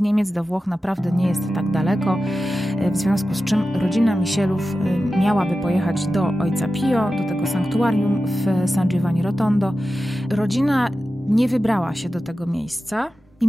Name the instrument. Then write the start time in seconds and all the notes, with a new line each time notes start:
clean electric guitar
0.98 C2
1.24 G2
1.49 G2
1.75 C3
2.01 D4
2.27 G3
2.53 C2
2.79 G2
3.04 G2
3.30 C3
3.54 D4
3.82 G3
4.07 G2
4.32 D3
4.59 G3
4.86 B3
5.13 G4
5.40 D4
5.68 G2
5.95 D3
6.24 G3
6.52 B3
6.82 G4
7.12 D4
7.42 C2 G2 C3 G3 D4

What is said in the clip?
Niemiec do Włoch naprawdę nie jest tak daleko, e, w związku z czym rodzina Misielów e, miałaby pojechać do ojca Pio, do tego sanktuarium w San Giovanni Rotondo. Rodzina nie wybrała się do tego miejsca. I